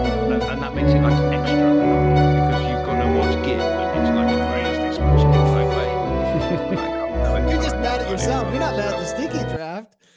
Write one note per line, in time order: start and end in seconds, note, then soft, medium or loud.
0.00 0.48 F#3 medium
0.00 0.45 B4 soft
0.00 0.12 B4 soft
0.00 0.45 F#5 soft
0.00 0.12 F#5 soft
0.04 0.41 A3 medium
0.04 0.40 A4 medium
0.04 0.41 D5 soft
0.04 0.12 F#5 soft
0.40 0.75 B3 medium
0.40 0.74 B4 medium
0.40 0.49 B4 soft
0.40 0.74 B4 medium
0.40 0.48 F#5 soft
0.40 0.49 F#5 soft
0.74 1.03 D2 medium
0.74 1.04 D3 medium
0.74 2.83 F#3 medium
0.74 1.10 C#4 medium
0.74 1.09 F#4 soft
0.74 2.83 B4 medium
0.74 1.09 C#5 medium
0.74 2.83 F#5 medium
1.09 1.47 B3 medium
1.09 1.18 B4 soft
1.09 1.47 B4 medium
1.09 1.46 D5 medium
1.09 1.17 F#5 soft
1.09 1.18 F#5 soft
1.46 1.81 D4 medium
1.46 2.16 B4 medium
1.46 1.54 B4 soft
1.46 1.80 D5 medium
1.46 1.54 F#5 soft
1.80 2.10 D2 medium
1.80 2.10 D3 medium
1.80 2.70 F#4 medium
1.80 2.62 F#5 medium
2.16 2.24 B4 soft
2.16 2.52 D5 medium
2.16 2.24 F#5 soft
2.52 2.60 B4 soft
2.52 2.86 D5 medium
2.52 2.60 F#5 soft
2.86 3.16 D#2 medium
2.86 3.16 D#3 medium
2.86 4.94 F#3 medium
2.86 3.03 F#4 medium
2.86 4.94 B4 medium
2.86 3.58 B4 medium
2.86 3.03 F#5 medium
2.86 4.94 F#5 medium
3.04 3.22 G4 medium
3.04 3.22 G5 medium
3.22 3.59 F#4 medium
3.22 3.30 B4 medium
3.22 3.58 F#5 medium
3.22 3.30 F#5 soft
3.58 3.92 E4 medium
3.58 3.66 B4 soft
3.58 4.26 B4 medium
3.58 3.92 E5 medium
3.58 3.66 F#5 soft
3.58 3.67 F#5 soft
3.92 4.22 D#2 medium
3.92 4.21 D#3 medium
3.92 4.28 D#4 medium
3.92 4.28 D#5 medium
4.26 4.63 B3 medium
4.26 4.35 B4 soft
4.26 4.63 B4 medium
4.26 4.98 D#5 medium
4.26 4.35 F#5 soft
4.26 4.36 F#5 soft
4.63 4.97 D#4 medium
4.63 4.72 B4 soft
4.63 4.98 D#5 medium
4.63 4.72 F#5 soft
4.97 5.27 D2 medium
4.97 5.27 D3 medium
4.97 6.05 F#3 medium
4.97 5.14 F#4 medium
4.97 6.73 B4 medium
4.97 6.06 B4 soft
4.97 6.02 D5 soft
4.97 5.15 F#5 medium
5.15 5.33 A4 medium
5.15 5.33 A5 medium
5.32 5.69 G4 medium
5.32 5.41 B4 soft
5.32 5.41 D5 soft
5.32 5.41 F#5 soft
5.32 5.70 G5 medium
5.69 6.04 F#4 medium
5.69 5.78 B4 soft
5.69 5.78 D5 soft
5.69 5.78 F#5 soft
5.69 6.04 F#5 medium
6.03 6.34 C2 medium
6.03 6.34 C3 medium
6.03 6.85 A3 soft
6.03 6.39 E4 medium
6.03 6.85 C5 soft
6.03 6.40 E5 medium
6.03 6.84 E5 soft
6.39 6.77 D4 medium
6.39 6.77 D5 medium
6.39 6.48 E5 soft
6.39 6.48 A5 soft
6.76 7.10 E4 medium
6.76 7.11 A4 soft
6.76 6.85 E5 soft
6.76 7.12 E5 medium
6.76 6.85 A5 soft
7.10 7.41 B1 medium
7.10 7.40 B2 medium
7.10 8.20 F#3 soft
7.10 7.28 D#4 medium
7.10 7.82 B4 medium
7.10 8.20 B4 soft
7.10 7.29 D#5 medium
7.10 8.21 F#5 soft
7.28 7.46 E4 medium
7.28 7.47 E5 soft
7.46 7.83 D#4 medium
7.46 7.55 B4 soft
7.46 7.83 D#5 medium
7.46 7.55 F#5 soft
7.83 8.18 B3 medium
7.83 7.91 B4 soft
7.83 8.18 B4 soft
7.83 8.18 D#5 soft
7.83 7.91 F#5 soft
8.17 8.47 C2 soft
8.17 8.48 C3 soft
8.17 9.28 E3 soft
8.17 8.53 A3 medium
8.17 8.54 A4 soft
8.17 9.28 C5 soft
8.17 8.52 E5 soft
8.17 9.28 A5 soft
8.53 8.91 G3 soft
8.53 8.92 G4 soft
8.53 8.91 C5 soft
8.53 8.61 E5 soft
8.53 8.62 A5 soft
8.91 9.28 A3 soft
8.91 9.29 A4 soft
8.91 9.28 E5 soft
8.91 8.99 E5 soft
8.91 9.00 A5 soft
9.28 9.56 B1 soft
9.28 9.56 B2 soft
9.28 9.56 D#3 soft
9.28 9.56 B3 soft
9.28 9.56 B4 soft
9.28 9.56 D#5 soft
9.28 9.56 F#5 soft